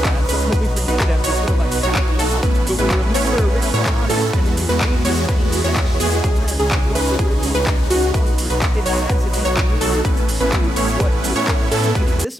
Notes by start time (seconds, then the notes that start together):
Already playing: C#2 C#3 C#4 D#4 G#4 B4
0.05 kick, clap, closed hi-hat, ride, shaker
0.17 closed hi-hat
0.29 C#2 C#4 D#4 B4, open hi-hat, ride, shaker
0.41 closed hi-hat, shaker
0.52 B1 F#3 B3 D#4 F#4 B4, kick, closed hi-hat, ride, shaker
0.65 closed hi-hat, shaker
0.76 open hi-hat, ride, shaker
0.88 B1 D#4 F#4 B4, closed hi-hat, shaker
1.00 kick, clap, closed hi-hat, ride, shaker
1.12 closed hi-hat
1.24 B1 D#4 F#4 C#5, open hi-hat, ride, shaker
1.36 closed hi-hat, shaker
1.48 B1 D#4 F#4 B4, kick, closed hi-hat, ride, shaker
1.60 closed hi-hat
1.72 open hi-hat, ride, shaker
1.83 B1 D#4 F#4 C#5, closed hi-hat, shaker
1.95 kick, clap, closed hi-hat, ride, shaker
2.07 closed hi-hat
2.19 B1 D#4 F#4 A4, open hi-hat, ride, shaker
2.31 closed hi-hat, shaker
2.43 A1 A3 B3 C#4 E4 B4, kick, closed hi-hat, ride, shaker
2.55 closed hi-hat, shaker
2.67 open hi-hat, ride, shaker
2.78 A1 A3 B3 C#4 E4 B4, closed hi-hat, shaker
2.91 kick, clap, closed hi-hat, ride, shaker
3.03 closed hi-hat
3.14 A1 A3 B3 C#4 E4 C#5, open hi-hat, ride, shaker
3.27 closed hi-hat, shaker
3.38 A1 A3 B3 C#4 E4 B4, kick, closed hi-hat, ride, shaker
3.50 closed hi-hat
3.62 open hi-hat, ride, shaker
3.74 A2 A3 B3 C#4 E4 C#5, closed hi-hat, shaker
3.86 kick, clap, closed hi-hat, ride, shaker
3.98 closed hi-hat
4.09 A2 A3 B3 C#4 E4 A4, open hi-hat, ride, shaker
4.22 closed hi-hat, shaker
4.33 E2 E3 G#3 B3 E4 F#4 G#4 B4, kick, closed hi-hat, ride, shaker
4.45 closed hi-hat, shaker
4.57 open hi-hat, ride, shaker
4.69 E2 G#3 B3 E4 F#4 B4, closed hi-hat, shaker
4.81 kick, clap, closed hi-hat, ride, shaker
4.93 closed hi-hat
5.05 E2 G#3 B3 E4 F#4 C#5, open hi-hat, ride, shaker
5.17 closed hi-hat, shaker
5.29 E2 G#3 B3 E4 F#4 B4, kick, closed hi-hat, ride, shaker
5.41 closed hi-hat
5.52 open hi-hat, ride, shaker
5.64 E2 G#3 B3 E4 F#4 C#5, closed hi-hat, shaker
5.76 kick, clap, closed hi-hat, ride, shaker
5.88 closed hi-hat
6.00 E2 G#3 B3 E4 F#4 G#4, open hi-hat, ride, shaker
6.12 closed hi-hat, shaker
6.24 C#2 C#3 C#4 D#4 G#4, kick, closed hi-hat, ride, shaker
6.36 closed hi-hat, shaker
6.48 open hi-hat, ride, shaker
6.59 C#2 C#4 D#4 G#4, shaker
6.71 kick, clap, closed hi-hat, ride, shaker
6.83 closed hi-hat
6.95 C#2 C#4 D#4 B4, open hi-hat, ride, shaker
7.07 closed hi-hat, shaker
7.19 C#2 C#4 D#4 G#4, kick, closed hi-hat, ride, shaker
7.31 closed hi-hat
7.43 open hi-hat, ride, shaker
7.55 C#2 C#4 D#4 B4, closed hi-hat, shaker
7.67 kick, clap, closed hi-hat, ride, shaker
7.79 closed hi-hat
7.90 C#2 C#4 D#4 F#4, open hi-hat, ride, shaker
8.02 closed hi-hat, shaker
8.14 B1 F#3 B3 D#4 B4, kick, closed hi-hat, ride, shaker
8.26 closed hi-hat, shaker
8.38 open hi-hat, ride, shaker
8.50 B1 D#4 F#4 B4, closed hi-hat, shaker
8.62 kick, clap, closed hi-hat, ride, shaker
8.74 closed hi-hat
8.86 B1 D#4 F#4 C#5, open hi-hat, ride, shaker
8.98 closed hi-hat, shaker
9.09 B1 D#4 F#4 B4, kick, closed hi-hat, ride, shaker
9.22 closed hi-hat
9.33 open hi-hat, ride, shaker
9.45 B1 D#4 F#4 C#5, closed hi-hat, shaker
9.57 kick, clap, closed hi-hat, ride, shaker
9.69 closed hi-hat
9.81 B1 D#4 F#4 A4, open hi-hat, ride, shaker
9.93 closed hi-hat, shaker
10.05 A1 A3 B3 C#4 E4 B4, kick, closed hi-hat, ride, shaker
10.17 closed hi-hat, shaker
10.29 open hi-hat, ride, shaker
10.40 A1 A3 B3 C#4 E4 B4, closed hi-hat, shaker
10.52 kick, clap, closed hi-hat, ride, shaker
10.64 closed hi-hat
10.76 A1 A3 B3 C#4 E4 C#5, open hi-hat, ride, shaker
10.88 closed hi-hat, shaker
11.00 A1 A3 B3 E4 B4, kick, closed hi-hat, ride, shaker
11.12 closed hi-hat
11.24 open hi-hat, ride, shaker
11.36 A2 A3 B3 C#4 E4 C#5, closed hi-hat, shaker
11.48 kick, clap, closed hi-hat, ride, shaker
11.60 closed hi-hat
11.71 A2 A3 B3 C#4 E4 A4, open hi-hat, ride, shaker
11.84 closed hi-hat, shaker
11.95 E2 E3 G#3 B3 E4 F#4 G#4 B4, kick, closed hi-hat, ride, shaker
12.07 closed hi-hat, shaker
12.19 open hi-hat, ride, shaker